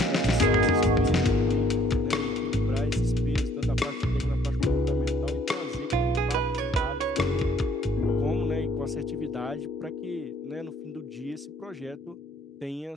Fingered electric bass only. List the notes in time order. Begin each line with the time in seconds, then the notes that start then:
0.24 A#1
0.43 G#1
0.85 G#1
1.09 F1
1.26 G#1
2.54 G#1
2.96 A#1
3.63 A#1
4.04 B1
4.23 B1
4.64 C#2
5.74 muted fingered electric bass stroke
5.92 B1
6.75 C#2
7.19 F#1
7.85 G#1
8.03 G#1